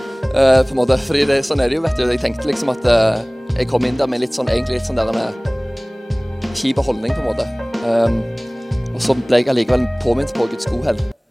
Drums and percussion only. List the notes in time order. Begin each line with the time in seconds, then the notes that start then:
0.23 kick, shaker
0.55 kick, closed hi-hat
0.88 kick, closed hi-hat, shaker
1.20 snare, closed hi-hat
1.55 kick, shaker
1.87 kick, closed hi-hat
2.18 closed hi-hat, shaker
2.53 snare, closed hi-hat
2.84 kick, shaker
3.16 closed hi-hat
3.49 kick, closed hi-hat, shaker
3.81 snare, closed hi-hat
4.16 shaker
4.48 kick, closed hi-hat
4.79 closed hi-hat, shaker
5.13 snare, closed hi-hat
5.45 kick, shaker
5.77 closed hi-hat
6.10 kick, closed hi-hat, shaker
6.42 snare, closed hi-hat
6.77 kick, shaker
7.08 kick, closed hi-hat
7.39 closed hi-hat, shaker
7.74 snare, closed hi-hat
8.06 kick, shaker
8.38 closed hi-hat
8.71 kick, closed hi-hat, shaker
9.03 snare, closed hi-hat
9.38 shaker
9.69 kick, closed hi-hat
10.00 closed hi-hat, shaker
10.35 snare, closed hi-hat
10.67 kick, shaker
10.98 kick, closed hi-hat